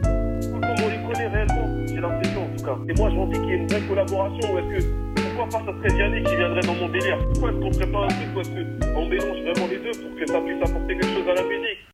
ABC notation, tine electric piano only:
X:1
M:4/4
L:1/8
Q:"Swing 16ths" 1/4=82
K:F#
V:1 name="Tine electric piano"
[=G,,_B,=D=F=A=c]4 [=A,,=CD=E=G=B]4 | [F,,=A,C=EBg]8 | [=G,,_B,=D=F_B^B]4 [=A,,=CD=E=G=c]4 | [B,DFGB]4 [C=EFcg]4 |]